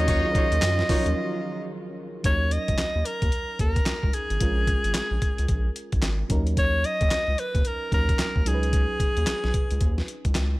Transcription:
Already playing: analog synth bass D#2, string section D#3 F#3 C#4 F4, fm electric piano F#3 C#4 D#4 F4 A#4, alto saxophone D#5
0.08 horn section D#4 F4 F#4 C#5, kick, closed hi-hat, tambourine
0.24 fm electric piano F#3 C#4 D#4 F4 G#4
0.32 horn section D#4 F4 F#4 C#5, fm electric piano A#4, kick, closed hi-hat
0.52 analog synth bass D#2, closed hi-hat
0.62 analog synth bass F#2, snare, clap, closed hi-hat, tambourine
0.79 snare
0.89 fm electric piano F3 C#4 D#4 F4 A#4, horn section D#4 F4 F#4 C#5, kick, open hi-hat, tambourine
0.95 fm electric piano F#3
1.06 analog synth bass D#2, closed hi-hat
2.23 analog synth bass D#2, fm electric piano F#3 C#4 D#4 A#4, alto saxophone C#5, kick, closed hi-hat
2.51 alto saxophone D#5, closed hi-hat
2.68 analog synth bass C#2, kick, closed hi-hat
2.78 analog synth bass D#2, snare, clap, closed hi-hat
2.96 analog synth bass D#2
3.05 alto saxophone A#4, closed hi-hat
3.22 analog synth bass D#2, kick, closed hi-hat
3.32 closed hi-hat
3.59 analog synth bass D#2, alto saxophone A#4, kick, closed hi-hat
3.76 kick, closed hi-hat
3.86 analog synth bass C#2, snare, clap, closed hi-hat
4.03 analog synth bass C#2, kick
4.13 alto saxophone G#4, closed hi-hat
4.30 analog synth bass G#1, closed hi-hat
4.40 analog synth bass A#1, fm electric piano G#3 C#4 F4 A#4, kick, closed hi-hat
4.67 kick, closed hi-hat
4.84 analog synth bass G#1, closed hi-hat
4.94 analog synth bass A#1, snare, clap, closed hi-hat
5.11 analog synth bass A#1
5.22 kick, closed hi-hat
5.38 analog synth bass C#2, closed hi-hat
5.48 analog synth bass A#1, kick, closed hi-hat
5.76 closed hi-hat
5.92 analog synth bass A#1, kick, closed hi-hat
6.02 analog synth bass G#1, snare, clap, closed hi-hat
6.29 analog synth bass D#2, fm electric piano F#3 C#4 D#4 A#4, kick, closed hi-hat
6.47 closed hi-hat
6.57 alto saxophone C#5, kick, closed hi-hat
6.84 alto saxophone D#5, closed hi-hat
7.01 analog synth bass D#2, kick, closed hi-hat
7.11 analog synth bass C#2, snare, clap, closed hi-hat
7.28 analog synth bass C#2
7.38 alto saxophone B4, closed hi-hat
7.55 analog synth bass D#2, kick, closed hi-hat
7.65 alto saxophone A#4, closed hi-hat
7.92 analog synth bass D#2, fm electric piano F#3 C#4 D#4 A#4, alto saxophone A#4, kick, closed hi-hat
8.09 kick, closed hi-hat
8.19 analog synth bass D#2, snare, clap, closed hi-hat
8.36 analog synth bass D#2, kick
8.45 analog synth bass C#2, fm electric piano F#3 C#4 D#4 A#4, alto saxophone G#4, closed hi-hat
8.54 fm electric piano B4
8.63 closed hi-hat
8.73 kick, closed hi-hat
9.00 kick, closed hi-hat
9.17 analog synth bass D#2, closed hi-hat
9.27 analog synth bass B1, snare, clap, closed hi-hat
9.44 analog synth bass B1, snare
9.54 kick, closed hi-hat
9.71 analog synth bass C#2, closed hi-hat
9.81 analog synth bass D#2, kick, closed hi-hat
9.98 snare
10.08 closed hi-hat
10.25 analog synth bass C#2, kick, closed hi-hat
10.35 analog synth bass C#2, snare, clap, closed hi-hat

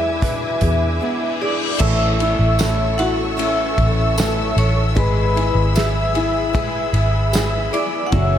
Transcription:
Already playing: fingered electric bass E2, steel-string acoustic guitar E3 G#3 D4 E4, upright piano E3 G#4 B4, string section B4 G#5 D6 E6, vibraphone E5
0.21 steel-string acoustic guitar E2 B2 E3 G#3 D4 E4, upright piano B4, kick, closed hi-hat, reverse cymbal
0.61 fingered electric bass E2, upright piano G#4, kick, closed hi-hat
1.00 steel-string acoustic guitar E3 G#3 D4 E4, upright piano B3
1.42 upright piano G#4, vibraphone D5 D6
1.79 fingered electric bass A1, steel-string acoustic guitar A2 E3 A3 C#4 E4, upright piano A3, string section A4 E5 C#6 E6, vibraphone E5 E6, kick, crash
2.19 steel-string acoustic guitar A3 C#4 E4, upright piano E4, ride
2.39 fingered electric bass A1
2.58 steel-string acoustic guitar E3 A3 C#4 E4, upright piano A3, snare, ride, tambourine
2.98 upright piano E4, vibraphone F#4 F#5, ride
3.37 steel-string acoustic guitar A2 E3 A3 C#4 E4, vibraphone E5 E6, ride
3.78 fingered electric bass A1, kick, ride
4.16 steel-string acoustic guitar E3 A3 C#4 E4, upright piano A3, snare, ride, tambourine
4.57 fingered electric bass A1, vibraphone C#5 C#6, ride
4.95 fingered electric bass G#1, steel-string acoustic guitar G#3 B3 E4 G#4, upright piano G#3, string section G#4 B5, vibraphone B4 B5, kick, ride
5.34 steel-string acoustic guitar B3 E4 G#4, upright piano E4, ride
5.55 fingered electric bass G#1
5.74 steel-string acoustic guitar G#3 B3 E4 G#4, upright piano G#4, vibraphone E5 E6, snare, ride, tambourine
6.14 steel-string acoustic guitar B3 E4 G#4, upright piano E4, ride
6.53 steel-string acoustic guitar G#3 B3 E4 G#4, kick, ride
6.93 fingered electric bass G#1, ride
7.32 steel-string acoustic guitar G#3 B3 E4 G#4, upright piano G#4, snare, ride, tambourine
7.71 steel-string acoustic guitar B3 E4 G#4, vibraphone D5 D6, ride
8.07 vibraphone F#5
8.12 fingered electric bass F#1, steel-string acoustic guitar F#2 C#3 F#3 A3 C#4 G#4, upright piano F#3, string section A3 F#5 G#5 C#6, vibraphone E5 E6, kick, ride

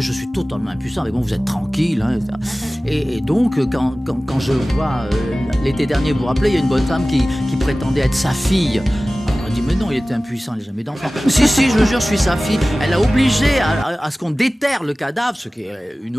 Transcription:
Already playing: picked electric bass C2, soft synth lead C4
0.34 picked electric bass C2
0.54 picked electric bass C2
0.75 picked electric bass C2
0.95 picked electric bass D#2
1.16 picked electric bass A#1, soft synth lead F3
1.37 picked electric bass C2, soft synth lead G3
1.58 picked electric bass C2, soft synth lead G3
2.00 picked electric bass C2, soft synth lead G#3
2.20 picked electric bass C2
2.42 picked electric bass C2
2.62 picked electric bass D#2, soft synth lead A#3
2.83 picked electric bass A#1, soft synth lead C4
3.04 picked electric bass C2
3.24 picked electric bass C2
3.66 picked electric bass C2
3.87 picked electric bass C2
4.08 picked electric bass C2
4.28 picked electric bass D#2, snare
4.39 snare
4.49 picked electric bass C2, soft synth lead F3, snare
4.60 snare
4.69 clean electric guitar C3, soft synth lead G3, kick, closed hi-hat
4.90 picked electric bass C2, clean electric guitar G3, soft synth lead G3
5.11 clean electric guitar C4, kick, snare, closed hi-hat
5.32 picked electric bass C2, soft synth lead A#3, clean electric guitar D#4
5.53 picked electric bass C2, clean electric guitar C4, kick, closed hi-hat
5.73 picked electric bass C2, clean electric guitar G3, soft synth lead A#3
5.94 picked electric bass C2, clean electric guitar C4, soft synth lead C4, kick, snare, closed hi-hat
6.15 picked electric bass A#1, clean electric guitar G3, soft synth lead C4
6.36 picked electric bass C2, clean electric guitar C3, kick, closed hi-hat
6.56 picked electric bass C2, clean electric guitar G3, open hi-hat
6.78 clean electric guitar A#3, kick, snare
6.88 clean electric guitar C4
6.98 picked electric bass C2, clean electric guitar D#4, open hi-hat
7.19 picked electric bass C2, clean electric guitar C4, kick, closed hi-hat
7.40 picked electric bass C2, clean electric guitar G3, open hi-hat
7.61 picked electric bass D#2, clean electric guitar C4, kick, snare, closed hi-hat
7.82 picked electric bass A#1, soft synth lead F3, clean electric guitar G3, open hi-hat
8.03 picked electric bass C2, clean electric guitar C3, soft synth lead G3, kick, closed hi-hat
8.23 picked electric bass C2, clean electric guitar F3, soft synth lead G3, open hi-hat
8.45 soft synth lead G3, clean electric guitar A#3, kick, snare, closed hi-hat
8.65 picked electric bass C2, soft synth lead G#3, clean electric guitar D4, open hi-hat
8.86 picked electric bass C2, clean electric guitar A#3, kick, closed hi-hat
9.07 picked electric bass C2, clean electric guitar F3, open hi-hat
9.28 picked electric bass D2, clean electric guitar G#3, soft synth lead A#3, kick, snare, closed hi-hat
9.39 clean electric guitar A#3
9.49 picked electric bass A#1, clean electric guitar F3, soft synth lead A#3, open hi-hat
9.70 kick, crash
10.95 snare
11.06 snare
11.16 snare
11.26 snare
11.35 picked electric bass D#2, overdriven electric guitar D#3 A#3 D#4 G4, clean electric guitar D#3 D#4, kick, crash
11.57 picked electric bass D#2, clean electric guitar A#3, overdriven electric guitar A#3 D#4 G4, soft synth lead C5, open hi-hat
11.69 soft synth lead A#4
11.77 overdriven electric guitar D#3 A#3 D#4 G4, clean electric guitar D#4, kick, snare, closed hi-hat
11.98 picked electric bass D#2, clean electric guitar A#3, overdriven electric guitar A#3 D#4 G4, soft synth lead D5, open hi-hat
12.19 picked electric bass D#2, overdriven electric guitar D#3 A#3 D#4 G4, clean electric guitar G3, soft synth lead C5, kick, closed hi-hat
12.40 picked electric bass D#2, overdriven electric guitar A#3 D#4 G4, clean electric guitar D#4, open hi-hat
12.52 soft synth lead A#4
12.60 picked electric bass G2, overdriven electric guitar D#3 A#3 D#4 G4, clean electric guitar G3, kick, snare, closed hi-hat
12.82 picked electric bass G1, clean electric guitar G#3, overdriven electric guitar A#3 D#4 G4, soft synth lead C5, open hi-hat
12.93 clean electric guitar A#3
13.02 picked electric bass G#1, overdriven electric guitar G#2 D#3 G#3 C4 D#4, clean electric guitar G#2 D#4, kick, closed hi-hat
13.23 picked electric bass G#1, overdriven electric guitar G#3 C4 D#4, clean electric guitar C4, open hi-hat
13.35 soft synth lead A#4
13.44 overdriven electric guitar G#2 D#3 G#3 C4 D#4, clean electric guitar D#4, kick, snare, closed hi-hat
13.65 picked electric bass G#1, overdriven electric guitar G#3 C4 D#4, clean electric guitar C4, soft synth lead G#4, open hi-hat

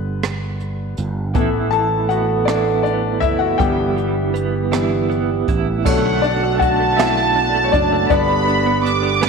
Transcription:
Already playing: fretless electric bass G1, grand piano D3 G3 B3 B4
0.23 cross-stick, closed hi-hat
0.60 closed hi-hat
0.97 fretless electric bass G1, closed hi-hat
1.34 fretless electric bass A1, grand piano E3 A3 B3, clean electric guitar E3 E4, french horn section E3 A3 B3 A4, kick, closed hi-hat
1.71 clean electric guitar E3, grand piano A4 A5, closed hi-hat
2.09 clean electric guitar B3, grand piano F#4 F#5, closed hi-hat
2.45 grand piano D4 D5, clean electric guitar E4, cross-stick, closed hi-hat
2.83 clean electric guitar B3, grand piano D4 D5, closed hi-hat
3.20 fretless electric bass F#1, clean electric guitar E4, grand piano E4 E5, kick, closed hi-hat
3.39 grand piano F#4 F#5
3.58 fretless electric bass G1, grand piano E3 G3 B3 G4 G5, clean electric guitar G3 E4, french horn section G3 G4, kick, closed hi-hat
3.97 clean electric guitar G3, closed hi-hat
4.34 clean electric guitar B3, closed hi-hat
4.71 grand piano E3 G3 B3, clean electric guitar E4, cross-stick, closed hi-hat
5.10 clean electric guitar B3, closed hi-hat
5.48 fretless electric bass A1, clean electric guitar E4, kick, closed hi-hat
5.85 fretless electric bass B1, grand piano D3 A3 C#5, french horn section D3 A3 B3 F#4, clean electric guitar A3, violin section F#5, kick, crash
6.06 clean electric guitar A3
6.22 clean electric guitar D4, grand piano D4 D5, closed hi-hat
6.43 clean electric guitar A3
6.59 clean electric guitar D4, grand piano F#4 F#5, violin section A5, kick, closed hi-hat
6.80 clean electric guitar A3
6.97 clean electric guitar A3, grand piano E4 E5, snare, closed hi-hat
7.17 clean electric guitar A3
7.35 clean electric guitar D4, closed hi-hat
7.54 clean electric guitar A3
7.64 grand piano C#5
7.72 fretless electric bass F#1, grand piano D4 D5, clean electric guitar D4, kick, closed hi-hat
7.92 clean electric guitar A3
8.09 fretless electric bass G1, grand piano D3 G3 B3 D4 D5, french horn section G3 G4, clean electric guitar B3, violin section B5, kick, closed hi-hat
8.29 clean electric guitar B3
8.48 clean electric guitar D4, closed hi-hat
8.66 clean electric guitar B3
8.84 clean electric guitar D4, violin section D6, closed hi-hat
9.03 clean electric guitar B3
9.21 clean electric guitar B3, snare, closed hi-hat

